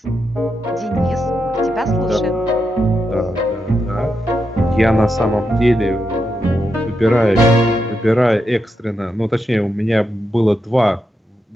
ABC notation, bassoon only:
X:1
M:6/8
L:1/8
Q:3/8=66
K:Bbm
V:1 name="Bassoon"
z A, B, C2 B, | ^F,4- F, z | z A, B, C3 | B,3 z3 |
B, z4 z |]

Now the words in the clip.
Денис, мы тебя слушаем. Да, да, да. Я на самом деле выбираю сейчас, выбираю экстренно, ну точнее у меня было два,